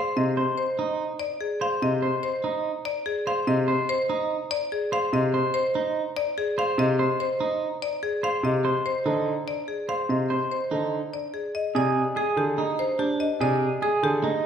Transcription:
Already playing: clean electric guitar C5, marimba F5
0.17 grand piano C3, marimba D#5
0.37 clean electric guitar C5
0.58 marimba C5
0.79 clean electric guitar D#4
1.20 marimba D5
1.41 marimba G#4
1.61 clean electric guitar C5, marimba F5
1.82 grand piano C3, marimba D#5
2.02 clean electric guitar C5
2.23 marimba C5
2.44 clean electric guitar D#4
2.85 marimba D5
3.06 marimba G#4
3.27 clean electric guitar C5, marimba F5
3.47 grand piano C3, marimba D#5
3.68 clean electric guitar C5
3.89 marimba C5
4.10 clean electric guitar D#4
4.51 marimba D5
4.72 marimba G#4
4.92 clean electric guitar C5, marimba F5
5.13 grand piano C3, marimba D#5
5.34 clean electric guitar C5
5.54 marimba C5
5.75 clean electric guitar D#4
6.17 marimba D5
6.38 marimba G#4
6.58 clean electric guitar C5, marimba F5
6.78 grand piano C3, marimba D#5
6.99 clean electric guitar C5
7.20 marimba C5
7.40 clean electric guitar D#4
7.82 marimba D5
8.03 marimba G#4
8.23 clean electric guitar C5, marimba F5
8.43 grand piano C3, marimba D#5
8.65 clean electric guitar C5
8.86 marimba C5
9.05 grand piano D3, clean electric guitar D#4
9.48 marimba D5
9.68 marimba G#4
9.89 clean electric guitar C5, marimba F5
10.09 grand piano C3, marimba D#5
10.30 clean electric guitar C5
10.52 marimba C5
10.71 grand piano D3, clean electric guitar D#4
11.14 marimba D5
11.34 marimba G#4
11.55 marimba D#5
11.75 grand piano C3, clean electric guitar G#4, marimba D5
12.16 clean electric guitar G#4, marimba G#4
12.37 grand piano D3, marimba G4
12.58 clean electric guitar D#4
12.79 marimba C5
12.99 clean electric guitar D4, marimba G4
13.20 marimba D#5
13.40 grand piano C3, clean electric guitar G#4, marimba D5
13.82 clean electric guitar G#4, marimba G#4
14.03 grand piano D3, marimba G4
14.24 clean electric guitar D#4

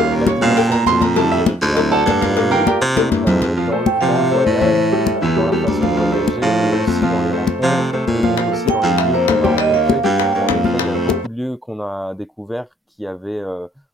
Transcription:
Already playing: baritone saxophone D#2, grand piano G3 C#4 F4 F5
0.12 grand piano A#4, high conga
0.27 grand piano C#5, cowbell, high conga
0.41 baritone saxophone A#2, grand piano G3 C#4 F4 F5, high conga
0.56 grand piano G5, cowbell, high conga
0.68 grand piano A5
0.72 grand piano A#5, cowbell, high conga
0.86 baritone saxophone F2, grand piano C6, cowbell, high conga
0.97 grand piano A5
1.01 grand piano A#5, cowbell, high conga
1.16 grand piano G3 A3 E4 A5, cowbell, high conga
1.32 grand piano E5, high conga
1.46 cowbell, high conga
1.61 baritone saxophone D2, cowbell, high conga
1.76 grand piano F#3 C4 E4, cowbell, high conga
1.92 grand piano A4 D5 F#5 A5, high conga
2.06 baritone saxophone G2, cowbell, high conga
2.21 grand piano F4 A#4 D5 F5, cowbell, high conga
2.36 grand piano A3 A#3 F4, cowbell, high conga
2.51 grand piano A#4 F5 G5 A#5, high conga
2.67 grand piano G4 A#4 D5 G5, cowbell, high conga
2.81 baritone saxophone C3, high conga
2.95 grand piano A3 A#3 D4 E4, cowbell, high conga
3.11 baritone saxophone G2, cowbell, high conga
3.26 baritone saxophone F2, cowbell, low conga
3.42 cowbell, low conga
3.57 grand piano F3 F4 F5, high conga
3.72 grand piano A3 A4 C5, high conga
3.86 vibraphone G5, high conga
4.01 baritone saxophone C3, grand piano F3 F4 F5, vibraphone F5, high conga
4.16 vibraphone E5, high conga
4.30 grand piano A3 A4 C5, vibraphone C5, high conga
4.44 baritone saxophone A2, vibraphone D5, high conga
4.60 grand piano E3 E4 E5, vibraphone C5, high conga
4.75 vibraphone E5, high conga
4.91 grand piano G3 G4 A4, high conga
5.07 high conga
5.21 baritone saxophone E2, grand piano E3 E4 E5, high conga
5.37 grand piano G3 G4 A4, high conga
5.52 baritone saxophone E2, grand piano G3 G4 A4, high conga
5.67 baritone saxophone D2, high conga
5.81 grand piano F3 F4 F5, high conga
5.97 grand piano F3 F4 F5, high conga
6.12 grand piano A3 A4 C5, high conga
6.28 high conga
6.42 baritone saxophone A2, grand piano F3 F4 F5, high conga
6.58 high conga
6.72 grand piano A3 A4 C5, high conga
6.87 baritone saxophone F2, high conga
7.02 grand piano F3 F4 F5, high conga
7.18 high conga
7.33 grand piano A3 A4 C5, high conga
7.47 high conga
7.62 baritone saxophone C3, grand piano F3 F4 F5, high conga
7.77 grand piano A3 A4 C5, high conga
7.92 baritone saxophone C3, grand piano A3 A4 C5, high conga
8.07 baritone saxophone A#2, high conga
8.23 grand piano F3 F4 F5, high conga
8.38 grand piano F3 F4 F5, high bongo, high conga
8.52 grand piano A#3 A4 A#4, high conga
8.68 vibraphone G5, high bongo, high conga
8.83 baritone saxophone F2, grand piano F3 F4 F5, vibraphone F5, high conga
8.98 vibraphone E5, high bongo, high conga
9.13 grand piano A#3 A4 A#4, vibraphone C5, high conga
9.28 baritone saxophone D#2, high bongo, low bongo, high conga
9.44 grand piano G3 G4 G5, vibraphone D5, high conga
9.58 vibraphone D#5, high bongo, high conga
9.74 grand piano A#3 A#4 C#5, vibraphone F5, high bongo, high conga
9.89 high bongo, high conga
10.04 baritone saxophone G2, grand piano G3 G4 G5, high bongo, high conga
10.18 grand piano A#3 A#4 C#5, vibraphone G5, high bongo, high conga
10.33 baritone saxophone G2, grand piano A#3 A#4 C#5, vibraphone F5, high conga
10.49 baritone saxophone F2, high bongo, low bongo, high conga
10.64 grand piano F3 F4 F5, high bongo, high conga
10.79 grand piano F3 F4 F5, high bongo, high conga
10.94 grand piano A3 A4 C5, high conga
11.09 high bongo, high conga

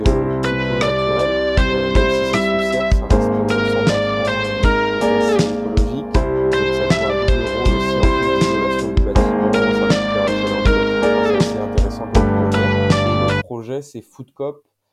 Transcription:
0.05 grand piano C2 C3 G3 C4 E4, nylon-string guitar C3 G3 C4 E4 G4, kick, closed hi-hat
0.43 lead electric guitar B4, closed hi-hat
0.81 lead electric guitar D5, cross-stick, closed hi-hat
1.18 nylon-string guitar C4 E4 G4, closed hi-hat
1.56 nylon-string guitar C3 G3 C4 E4 G4, lead electric guitar C5, kick, closed hi-hat
1.95 grand piano G3 E4 C5, lead electric guitar C5, kick, closed hi-hat
2.15 closed hi-hat
2.33 nylon-string guitar G3 C4 E4 G4, lead electric guitar E5, cross-stick, closed hi-hat
2.72 closed hi-hat
2.92 kick
3.09 grand piano G#1 G#2 A#3 G#4 C5, nylon-string guitar G#3 C4 D#4, kick, closed hi-hat
3.14 nylon-string guitar A#4
3.49 lead electric guitar A#4, closed hi-hat
3.87 lead electric guitar D5, snare, closed hi-hat
4.25 lead electric guitar C5, closed hi-hat
4.44 closed hi-hat
4.62 nylon-string guitar G#3 C4 D#4, lead electric guitar A#4, kick, closed hi-hat
4.66 nylon-string guitar A#4
5.01 grand piano A#3 G#4 D5, closed hi-hat
5.21 closed hi-hat
5.39 snare, closed hi-hat
5.77 kick, closed hi-hat
6.14 grand piano C2 C3 G3 E4 C5, nylon-string guitar C3 G3 C4 E4, kick, closed hi-hat
6.18 nylon-string guitar G4
6.52 lead electric guitar C5, closed hi-hat
6.90 lead electric guitar E5, snare, closed hi-hat
7.10 lead electric guitar D5
7.28 lead electric guitar C5, kick, closed hi-hat
7.47 closed hi-hat
7.64 nylon-string guitar C3 G3 C4 E4, kick, closed hi-hat
7.69 nylon-string guitar G4
8.03 grand piano G3 E4 C5, kick, closed hi-hat
8.22 closed hi-hat
8.41 snare, closed hi-hat
8.79 closed hi-hat
8.97 kick
9.15 grand piano G#1 G#2 A#3 G#4 C5, nylon-string guitar G#3 C4 D#4 A#4, kick, closed hi-hat
9.53 lead electric guitar A#4, closed hi-hat
9.90 lead electric guitar D5, snare, closed hi-hat
10.27 nylon-string guitar C4 D#4 A#4, lead electric guitar C5, closed hi-hat
10.47 closed hi-hat
10.64 nylon-string guitar G#3 C4 D#4, lead electric guitar A#4, kick, closed hi-hat
10.69 nylon-string guitar A#4
11.02 grand piano A#3 G#4 D5, closed hi-hat
11.40 snare, closed hi-hat
11.78 kick, closed hi-hat
12.14 grand piano G1 G2 A3 G4 B4, nylon-string guitar G2 D3 A3 B3 D4, kick, closed hi-hat
12.19 nylon-string guitar A4
12.52 lead electric guitar B4, closed hi-hat
12.90 lead electric guitar D5, snare, closed hi-hat
13.28 lead electric guitar B4, closed hi-hat

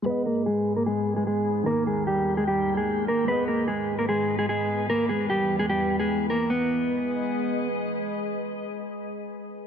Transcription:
0.02 ambient pad G#2 D#3 B3 G#4, grand piano G#3 G#4, clean electric guitar B4
0.07 clean electric guitar B3, grand piano B4 D#5
0.26 clean electric guitar A#3 A#4
0.46 clean electric guitar G#3 G#4
0.76 clean electric guitar A#3 A#4
0.86 clean electric guitar G#3 G#4
1.16 clean electric guitar G#3 G#4
1.27 clean electric guitar G#3 G#4
1.63 ambient pad D#2 A#3 G5, grand piano D#3 D#4, clean electric guitar A#3 A#4
1.70 grand piano A#4
1.87 clean electric guitar G#3 G#4
2.07 clean electric guitar G3 G4
2.37 clean electric guitar G#3 G#4
2.48 clean electric guitar G3 G4
2.77 clean electric guitar G#3 G#4
3.08 clean electric guitar A#3 A#4
3.24 ambient pad G#2 B3 B4, grand piano G#3 G#4, clean electric guitar B4
3.29 clean electric guitar B3, grand piano B4 D#5
3.48 clean electric guitar A#3 A#4
3.68 clean electric guitar G#3 G#4
3.99 clean electric guitar A#3 A#4
4.09 clean electric guitar G#3 G#4
4.39 clean electric guitar G#3 G#4
4.49 clean electric guitar G#3 G#4
4.89 ambient pad E2 E3, clean electric guitar A#3 A#4
5.09 clean electric guitar G#3 G#4
5.30 clean electric guitar G3 G4
5.59 clean electric guitar G#3 G#4
5.69 clean electric guitar G3 G4
6.00 clean electric guitar G#3 G#4
6.30 clean electric guitar A#3 A#4
6.50 ambient pad G#3 G#4 B4 D#5, clean electric guitar B3

